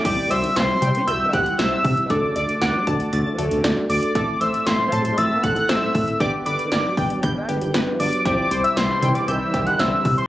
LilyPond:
<<
  \new Staff \with { instrumentName = "Analog synth lead" } { \time 4/4 \key c \lydian \tempo 4 = 117 d'''8 e'''8 c'''4 e'''8 fis'''8 e'''4 | d'''8 d'''8 d'''4 r4. d'''8 | d'''8 e'''8 c'''4 e'''8 fis'''8 e'''4 | d'''8 d'''8 d'''4 r4. d'''8 |
d'''8. e'''16 c'''8. d'''16 e'''8. fis'''16 e'''8. c'''16 | }
  \new Staff \with { instrumentName = "Synth pluck" } { \time 4/4 \key c \lydian g'8 c''8 e''8 g''8 g'''8 g'8 c''8 r8 | a'8 d''8 fis''8 a''8 a'''8 a'8 d''8 r8 | a'8 c''8 e''8 a''8 a'''8 a'8 c''8 r8 | g'8 b'8 d''8 g''8 g'''8 g'8 b'8 r8 |
g'8 c''8 e''8 g''8 g'''8 g'8 c''8 r8 | }
  \new Staff \with { instrumentName = "Tine electric piano" } { \time 4/4 \key c \lydian <g c' e' g'>8 <g c' e' fis'>8 <g c' e' g'>8 <g c' e' g'>8 <g c' e' fis'>8 <g c' e' g'>8 <g c' e' g'>8 <g c' e' g'>8 | <a d' fis' a'>8 <a d' fis' a'>8 <a d' fis' b'>8 <a d' fis' a'>8 <a d' fis' a'>8 <a d' fis' a'>8 <a d' fis' a'>8 <a d' fis' a'>8 | <a c' e' a'>8 <a c' a'>8 <a c' e' a'>8 <a c' e' a'>8 <a c' e' a'>8 <a c' e' a'>8 <a c' e' a'>8 <a c' e' a'>8 | <b d' g' b'>8 <b d' g' a'>8 <b d' g' b'>8 <b d' g' b'>8 <b d' g' b'>8 <b d' g' b'>8 <b d' g' b'>8 <b d' g' b'>8 |
<c' e' g' c''>8 <c' e' g' c''>8 <c' e' g' b'>8 <c' e' g' c''>8 <c' e' g' c''>8 <c' e' g' c''>8 <c' e' g' c''>8 <c' e' g' c''>8 | }
  \new Staff \with { instrumentName = "Analog synth pad" } { \clef bass \time 4/4 \key c \lydian r1 | r1 | r1 | r1 |
<c e g e'>1 | }
  \new Staff \with { instrumentName = "Analog synth bass" } { \clef bass \time 4/4 \key c \lydian c,16 r16 c,16 r16 c,16 r16 c16 r16 c,16 r16 c,16 r16 c,16 r16 c16 r16 | d,16 r16 d,16 r16 d,16 r16 d,16 r16 d,16 r16 d,16 d,16 d,16 r16 d,16 r16 | a,,16 r16 a,,16 r16 a,,16 r16 a,16 r16 a,,16 r16 a,,16 r16 a,,16 r16 a,16 r16 | g,,16 r16 g,,16 r16 g,,16 r16 g,,16 r16 g,,16 r16 g,,16 g,,16 g,,16 r16 g,,16 r16 |
c,16 r16 c,16 r16 c,16 r16 c16 r16 c,16 r16 c,16 r16 c,16 r16 c16 r16 | }
  \new DrumStaff \with { instrumentName = "Drums" } \drummode { \time 4/4 <cymc hh bd>8 hh16 hh16 <hh sn>8 hh16 hh16 hh8 <hh bd>16 hh16 <hh sn>8 <hho bd>16 hh16 | <hh bd>8 hh16 hh16 <hh sn>8 <hh bd>16 hh16 hh8 hh16 hh16 <hh sn>8 hho16 hh16 | <hh bd>8 hh16 hh16 <hh sn>8 hh16 hh16 hh8 <hh bd>16 hh16 <hh sn>8 <hho bd>16 hh16 | <hh bd>8 hh16 hh16 <hh sn>8 <hho bd>16 hh16 <hh bd>8 hh16 hh16 <hh sn>8 hho16 hh16 |
<hh bd>8 hh16 hh16 <hh sn>8 hh16 hh16 hh8 <hh bd>16 hh16 <hh sn>8 <hho bd>16 hh16 | }
>>